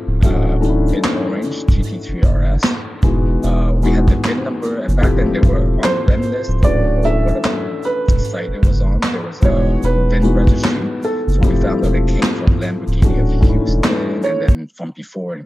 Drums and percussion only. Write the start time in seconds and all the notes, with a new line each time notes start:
0.23 kick, closed hi-hat, shaker
0.63 closed hi-hat, shaker
0.88 closed hi-hat, shaker
1.03 snare, clap, closed hi-hat, shaker
1.42 closed hi-hat, shaker
1.68 kick, shaker
1.83 closed hi-hat, shaker
2.23 kick, closed hi-hat, shaker
2.63 snare, clap, closed hi-hat, shaker
3.02 kick, closed hi-hat, shaker
3.43 closed hi-hat, shaker
3.82 closed hi-hat, shaker
4.07 kick, shaker
4.23 snare, clap, closed hi-hat, shaker
4.62 closed hi-hat, shaker
4.89 shaker
5.03 kick, closed hi-hat, shaker
5.43 kick, closed hi-hat, shaker
5.84 snare, clap, closed hi-hat, shaker
6.08 kick
6.22 closed hi-hat, shaker
6.63 kick, closed hi-hat, shaker
7.03 closed hi-hat, shaker
7.28 shaker
7.43 snare, clap, closed hi-hat, shaker
7.83 closed hi-hat, shaker
8.08 kick, shaker
8.24 closed hi-hat, shaker
8.63 kick, closed hi-hat, shaker
9.03 snare, clap, closed hi-hat, shaker
9.42 kick, open hi-hat, shaker
9.83 closed hi-hat, shaker
10.22 closed hi-hat, shaker
10.47 kick, closed hi-hat, shaker
10.63 snare, clap, closed hi-hat, shaker
11.03 closed hi-hat, shaker
11.28 shaker
11.43 kick, closed hi-hat, shaker
11.83 closed hi-hat, shaker
12.23 snare, clap, closed hi-hat, shaker
12.47 kick
12.62 closed hi-hat, shaker
12.87 shaker
13.02 kick, closed hi-hat, shaker
13.43 kick, closed hi-hat, shaker
13.83 snare, clap, closed hi-hat, shaker
14.22 closed hi-hat, shaker
14.48 kick, shaker